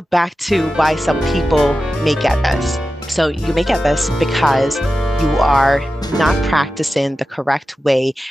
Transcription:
0.48 1.17 G1 medium
0.48 0.71 F3 medium
0.48 0.71 A#3 medium
0.48 0.71 D4 medium
0.48 0.71 A4 medium
0.48 open hi-hat soft
0.74 0.85 A3 medium
0.74 0.85 D4 medium
0.74 0.85 F4 medium
0.74 0.86 C5 medium
0.85 1.09 F3 medium
0.85 1.06 A3 medium
0.85 1.07 D4 medium
0.85 1.09 A#4 medium
0.85 closed hi-hat soft
1.07 1.55 G#3 medium
1.07 1.21 A3 medium
1.07 1.55 B3 medium
1.07 1.20 D4 medium
1.07 1.55 D4 medium
1.07 1.20 F4 medium
1.07 1.55 F4 medium
1.07 1.21 C5 medium
1.20 1.89 E1 medium
1.20 1.55 G#3 medium
1.20 1.55 D4 medium
1.20 1.55 F4 medium
1.20 1.55 B4 medium
1.20 snare soft
1.20 open hi-hat soft
1.44 kick soft
1.56 1.78 B3 medium
1.56 1.78 F4 medium
1.56 1.78 G#4 medium
1.56 1.78 D5 medium
1.56 cross-stick medium
1.56 closed hi-hat soft
1.80 1.92 A#3 medium
1.80 1.93 D4 medium
1.80 1.93 F#4 medium
1.80 1.94 C#5 medium
1.93 2.27 A1 medium
1.93 2.16 A#3 medium
1.93 2.15 D#4 medium
1.93 2.15 G4 medium
1.93 2.16 D5 medium
1.93 open hi-hat soft
2.16 2.29 A3 medium
2.16 2.29 D#4 medium
2.16 2.29 G4 medium
2.16 2.29 C5 medium
2.28 2.62 C2 medium
2.28 2.43 A#3 medium
2.28 2.43 D#4 medium
2.28 2.43 G4 medium
2.28 2.43 D5 medium
2.28 closed hi-hat soft
2.46 2.54 C5 medium
2.51 2.64 A#3 medium
2.51 2.64 C4 medium
2.51 2.88 C4 medium
2.51 2.64 F4 medium
2.51 2.64 F#4 medium
2.51 2.88 F#4 medium
2.51 2.88 A#4 medium
2.51 2.88 D5 medium
2.51 kick medium
2.51 ride medium
2.64 3.34 D2 medium
3.02 cross-stick medium
3.02 closed hi-hat soft
3.36 4.05 G1 medium
3.36 open hi-hat soft
3.42 3.53 F3 medium
3.42 3.53 A#3 medium
3.42 3.53 D4 medium
3.42 3.53 A4 medium
3.54 3.62 B4 medium
3.66 4.00 A#3 medium
3.66 3.99 F4 medium
3.66 3.99 A4 medium
3.66 3.99 C5 medium
3.74 closed hi-hat medium
3.97 open hi-hat soft
4.01 4.37 F3 medium
4.01 4.37 D4 medium
4.01 4.36 A4 medium
4.01 4.36 A#4 medium
4.08 4.64 A#1 medium
4.08 4.64 A#3 medium
4.08 4.64 D4 soft
4.08 4.64 F4 soft
4.08 4.65 A4 medium
4.08 open hi-hat soft
4.38 4.48 A3 medium
4.38 4.48 D4 medium
4.38 4.48 F4 medium
4.38 4.48 C5 medium
4.46 4.70 F3 medium
4.46 4.70 A3 medium
4.46 4.70 D4 medium
4.46 4.70 A#4 medium
4.46 cross-stick medium
4.46 closed hi-hat soft
4.68 muted upright bass stroke soft
4.74 4.84 A3 medium
4.74 4.84 D4 medium
4.74 4.84 F4 medium
4.74 4.84 C5 medium
4.81 5.50 G1 medium
4.81 6.14 A#3 medium
4.81 6.14 F4 medium
4.81 6.14 A4 medium
4.81 6.14 D5 loud
4.81 open hi-hat soft
5.18 closed hi-hat soft
5.53 6.08 A#1 medium
5.53 open hi-hat soft
6.01 snare medium
6.12 6.59 G2 medium
6.12 6.25 A#3 medium
6.12 6.25 D4 medium
6.12 6.25 F4 medium
6.12 6.25 A4 medium
6.12 muted upright bass stroke soft
6.12 snare medium
6.25 6.47 G1 medium
6.25 6.47 A#3 medium
6.25 6.47 D4 medium
6.25 6.47 F4 medium
6.25 6.48 F4 medium
6.25 6.47 A4 medium
6.25 6.48 A#4 medium
6.25 6.48 D5 medium
6.25 6.48 G5 medium
6.25 kick medium
6.25 snare medium
6.25 crash medium

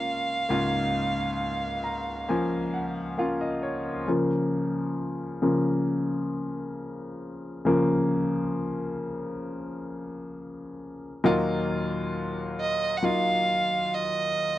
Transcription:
0.00 0.45 C#2 medium
0.00 0.45 G#2 medium
0.00 0.49 A#3 medium
0.00 0.50 C#4 medium
0.00 0.51 F4 medium
0.00 3.15 F5 medium
0.49 4.04 C#2 medium
0.49 4.04 G#2 medium
0.49 2.19 A#3 medium
0.49 2.20 C#4 medium
0.49 2.20 F4 medium
1.84 2.25 A#5 medium
2.29 3.14 F3 medium
2.29 3.13 A#3 medium
2.29 3.14 C#4 medium
2.29 2.70 G#5 medium
2.74 3.15 F#5 medium
3.18 4.03 A#3 medium
3.18 4.03 C#4 medium
3.18 4.03 F4 medium
3.18 3.39 F5 medium
3.41 3.61 D#5 medium
3.63 4.04 C#5 medium
4.07 5.38 C#3 soft
4.07 5.38 F3 soft
4.07 5.38 A#3 medium
5.42 5.82 C#3 soft
5.42 5.83 F3 soft
5.42 5.83 A#3 soft
7.65 11.19 C#3 medium
7.65 11.20 F3 medium
7.65 11.20 A#3 medium
11.24 14.58 D#2 medium
11.24 14.58 A#2 medium
11.24 12.94 F#3 medium
11.24 12.94 A#3 medium
11.24 12.94 D#4 medium
11.24 12.95 F4 loud
12.60 12.99 D#5 loud
12.97 13.06 F#5 medium
13.03 14.58 F#3 medium
13.03 14.58 A#3 medium
13.03 14.58 D#4 medium
13.03 14.58 F4 medium
13.03 13.96 F5 loud
13.94 14.58 D#5 loud

